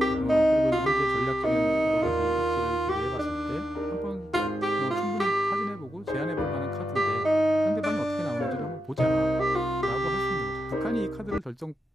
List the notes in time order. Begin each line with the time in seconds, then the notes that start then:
Already playing: C2 C3 C4 D#4 G4 A#4
0.01 G4
0.29 D#4
0.72 F4
0.86 G4
1.44 C4 D#4 G4 A#4
2.02 D#2 D#3 D4 D#4 F4 G4 A#4
2.89 G4
3.19 D4
3.75 D4 D#4 G4 A#4
4.33 G#1 G#2 D#4 F4 G4 G#4 B4
4.40 C5
4.62 G4
4.90 F4
5.20 G4
6.07 D#4 G4 G#4 C5
6.37 G1 G2 F4 G4 B4 D5
6.96 G4
7.25 D#4
7.84 D4
8.40 F4 G4 B4 F5
8.97 C2 C3 D#4 G4 A#4 C5
9.40 G4
9.56 F4
9.83 G4
10.72 D#4 G4 A#4 C5
11.31 D#2 D#3 D#4 G4 A#4 D5